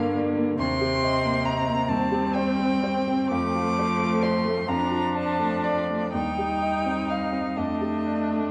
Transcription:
Already playing: G2 D3 A#3 G4 D5 F5
0.15 D5
0.37 A#3
0.57 D#2 C3 C4 C6
0.81 G4
1.03 D#5
1.25 A#3
1.46 D#5 A#5
1.68 A#3
1.88 D#2 G3 C4 A5
2.12 G4
2.34 C5 G5
2.59 C4
2.84 C5
3.08 C4
3.30 F2 F3 A3 D6
3.55 F4
3.79 C5
4.00 A3
4.22 C5 C6
4.44 A3
4.66 F2 F3 D4 A#5
4.91 F4
5.15 D5 A5
5.39 A3
5.64 D5
5.89 A3
6.12 D#2 G3 D#4 G5
6.38 G4
6.62 D#5
6.86 C4
7.09 D#5 F5
7.33 C4
7.57 F2 A3 D4 D#5
7.81 G4
8.06 D5
8.31 A3

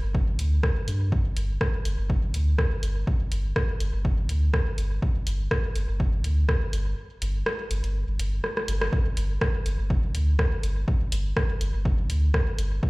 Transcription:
0.03 G1
0.15 kick
0.28 G1
0.39 D2, closed hi-hat
0.63 kick, cross-stick
0.88 G2, closed hi-hat
1.12 kick
1.37 G1, closed hi-hat
1.61 kick, cross-stick
1.85 G1, closed hi-hat
1.99 G1
2.10 kick
2.23 G1
2.34 D2, closed hi-hat
2.58 kick, cross-stick
2.83 G1, closed hi-hat
3.07 kick
3.32 G1, closed hi-hat
3.56 kick, cross-stick
3.80 G1, closed hi-hat
3.94 G1
4.05 kick
4.18 G1
4.29 D2, closed hi-hat
4.54 kick, cross-stick
4.78 G1, closed hi-hat
5.02 kick
5.27 G1, closed hi-hat
5.51 kick, cross-stick
5.75 G1, closed hi-hat
5.89 G1
6.00 kick
6.13 G1
6.24 D2, closed hi-hat
6.49 kick, cross-stick
6.73 G1, closed hi-hat
7.22 G1, closed hi-hat
7.46 cross-stick
7.71 G1, closed hi-hat
7.84 G1, closed hi-hat
8.08 G1
8.19 G1, closed hi-hat
8.44 cross-stick
8.57 cross-stick
8.68 G1, closed hi-hat
8.81 cross-stick
8.93 kick
9.17 G1, closed hi-hat
9.41 kick, cross-stick
9.66 G1, closed hi-hat
9.79 G1
9.90 kick
10.03 G1
10.15 D2, closed hi-hat
10.39 kick, cross-stick
10.63 G1, closed hi-hat
10.88 kick
11.12 G1, closed hi-hat
11.37 kick, cross-stick
11.61 G1, closed hi-hat
11.74 G1
11.85 kick
11.98 G1
12.10 D2, closed hi-hat
12.34 kick, cross-stick
12.58 G1, closed hi-hat
12.83 kick

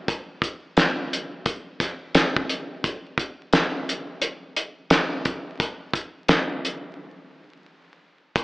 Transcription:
0.08 kick, closed hi-hat
0.42 kick, closed hi-hat
0.77 snare, closed hi-hat
1.13 closed hi-hat
1.46 kick, closed hi-hat
1.80 kick, snare, closed hi-hat
2.15 snare, closed hi-hat
2.36 kick
2.49 closed hi-hat
2.84 kick, closed hi-hat
3.18 kick, closed hi-hat
3.53 snare, closed hi-hat
3.89 closed hi-hat
4.22 closed hi-hat
4.57 closed hi-hat
4.90 snare, closed hi-hat
5.25 kick, closed hi-hat
5.60 kick, closed hi-hat
5.93 kick, closed hi-hat
6.28 snare, closed hi-hat
6.65 closed hi-hat
8.36 kick, closed hi-hat

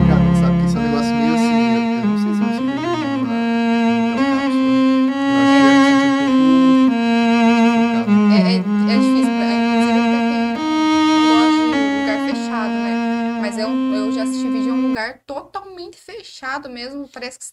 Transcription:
Already playing: C#2 F3
0.76 A#3
2.03 G#3
2.42 A#3
2.58 C4
2.68 C#4
2.77 D#4
2.85 F4
2.94 D#4
3.03 C#4
3.15 C4
3.26 A#3
4.18 C#4
4.47 C4
5.08 C#4
6.28 C4
6.87 A#3
8.07 G#3
8.36 F#3
8.65 G#3
8.94 C4
9.23 A#3
10.54 D#4
11.73 C#4
12.31 A#3
13.64 C4
14.35 C4

